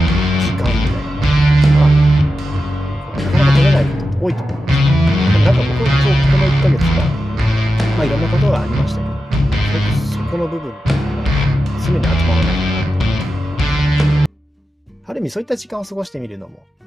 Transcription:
0.08 F#1 F#2, kick, crash
0.46 F#1 F#2
0.66 A1 A2, kick, snare
0.85 F#1 F#2, crash
1.24 D2 D3, kick
1.62 snare, crash
2.19 F#1 F#2
2.38 crash
2.57 F#1 F#2
3.15 F#1 F#2, snare
3.34 C#2 C#3
3.55 snare
3.72 F#1 F#2, snare
3.91 high tom
4.30 high tom
4.49 mid tom
4.69 C#2 C#3, mid tom
4.89 E2 E3
5.07 F#1 F#2, mid tom
5.27 G#1 G#2, mid tom
5.46 B1 B2, mid tom
5.86 C#2 C#3, floor tom
6.05 floor tom
6.23 C#1 C#2, kick, crash
6.62 C#1 C#2
6.78 E1 E2, kick
6.83 E2
7.00 C#1 C#2, crash
7.40 A1 A2, kick
7.78 snare, crash
8.37 C#1 C#2
8.56 crash
8.74 C#1 C#2
9.33 C#1 C#2, kick, crash
9.52 G#1 G#2, kick
9.89 C#1 C#2
10.12 crash
10.85 C#1 C#2, crash
10.90 snare
11.26 C#1 C#2, kick
11.44 C#1 C#2
11.66 crash
11.84 C#1 C#2
12.03 E1 E2, kick
12.42 F#1 F#2, kick, crash
12.80 F#1 F#2
13.00 A1 A2, kick
13.19 F#1 F#2, crash
13.58 D2 D3, kick
13.98 snare, crash

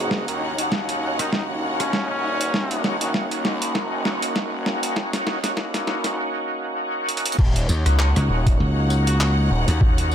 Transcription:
Already playing: F#1 A#3 C#4 D#4 F#4 C#5 F#5
0.11 kick, snare
0.28 D#2, closed hi-hat
0.58 A#3 C#4 D#4 F#4, closed hi-hat
0.72 kick, snare
0.89 closed hi-hat
1.19 D#2 D#4, cross-stick, closed hi-hat
1.32 D#4, kick, snare
1.80 C#4, cross-stick, closed hi-hat
1.93 kick, snare
2.10 D#1 C#4
2.41 closed hi-hat
2.54 D#1, kick, snare
2.71 closed hi-hat
2.84 G#1, snare
3.01 A#3 C#4 D#4 F#4, closed hi-hat
3.14 kick, snare
3.31 D#2, closed hi-hat
3.45 snare
3.62 closed hi-hat
3.75 F#1, kick, snare
4.05 G#1, snare
4.22 F#1, closed hi-hat
4.35 kick, snare
4.66 snare
4.83 closed hi-hat
4.96 kick, snare
5.13 D#2, snare, closed hi-hat
5.27 snare
5.43 A#3 C#4 D#4 F#4, snare, closed hi-hat
5.57 kick, snare
5.74 snare, closed hi-hat
5.87 snare
6.04 D#1, snare, closed hi-hat
7.09 closed hi-hat
7.17 closed hi-hat
7.26 closed hi-hat
7.32 closed hi-hat
7.39 D#1 D#4 C#5 F#5, kick, crash
7.56 closed hi-hat
7.69 D#2, tambourine
7.86 C#2 A#3 C#4 D#4 F#4, cross-stick, closed hi-hat
7.99 clap
8.16 C#2, cross-stick, closed hi-hat
8.29 D#1
8.47 kick, closed hi-hat
8.60 C#2
8.90 tambourine
9.07 F#4, closed hi-hat
9.20 F#4, clap
9.51 D#1
9.68 D#2, closed hi-hat
9.81 kick
9.98 closed hi-hat

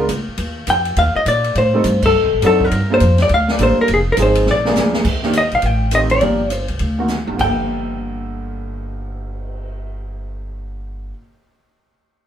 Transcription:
0.09 D2, kick, hi-hat pedal, ride
0.28 muted upright bass stroke
0.38 D#2, kick, ride
0.67 F2 G5, kick, hi-hat pedal, ride
0.85 ride
0.96 D#2 F5, kick, ride
1.16 D#5, muted upright bass stroke
1.26 A#2 D5, kick, hi-hat pedal, ride
1.44 ride
1.55 A2 C5, kick, ride
1.73 G3 A3 C4 D#4 A4
1.84 G2, kick, hi-hat pedal, ride
2.02 A4, kick, crash
2.14 D2
2.23 C2
2.33 A1
2.42 F#2 F#3 C4 D4 D#4 F#4, kick, hi-hat pedal, ride
2.47 A4
2.61 A#4, kick
2.71 G2, kick, ride
2.90 G3 A#3 D4 F4 A4 C5
3.00 F2, kick, hi-hat pedal, ride
3.18 snare, ride
3.22 D5
3.29 D2, kick, ride
3.34 F5
3.48 D5, snare
3.59 A1 G3 A#3 D4 F4 A4, kick, hi-hat pedal, ride
3.63 C5
3.81 A#4
3.88 F1, kick, ride
3.94 G#4
4.12 A#4
4.17 G#1 F3 G#3 C4 D#4 G#4, kick, hi-hat pedal, ride
4.22 C5
4.35 ride
4.46 A#1, snare
4.51 D5
4.65 F3 G#3 A#3 D4 G#4, snare
4.75 D2, snare, hi-hat pedal
4.94 snare
5.05 D#2, kick, crash
5.23 D#3 A#3 D4 G4, snare
5.33 hi-hat pedal, ride
5.38 D#5
5.51 A#1 F5, ride
5.62 A1 G5, kick, ride
5.91 D#3 A3 C4 G4 D#5, hi-hat pedal, ride
6.10 D5, ride
6.21 G1 F3 A#3 D4 G4, kick, ride
6.50 C5, hi-hat pedal, ride
6.68 C#2, ride
6.79 D2, kick, ride
6.98 D#3 A#3 C4 F#4
7.08 snare, hi-hat pedal
7.27 F#1, high tom
7.32 G2 D3
7.38 G1 F3 A#3 G5, kick, crash
7.44 A4
7.57 cymbal swell

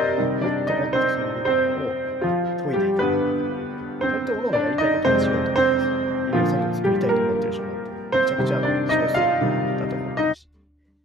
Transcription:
Already playing: C2 G2 C4 G4 A#4 C5 D5 D#5
0.18 C3 D#3 G3
0.41 D4 D5
0.67 D#4 D#5
0.93 C4 C5
1.45 C4 C5
2.21 F3 F4
2.73 G3 G4
2.99 G2 D3 B3 B4
4.01 C4 C5
4.53 D4 D5
4.78 D#4 D#5
5.05 F2 C3 G#3 C4 C5
5.56 C4 C5
6.33 A#2 D3 F3 F4
6.84 G3 G4
7.09 A#3 A#4
8.12 C4 C5
8.38 C3 D#3 G3
8.63 D4 D5
8.89 D#4 D#5
9.14 F4 F5
9.41 C3 D#3 G3
10.17 D#4 D#5

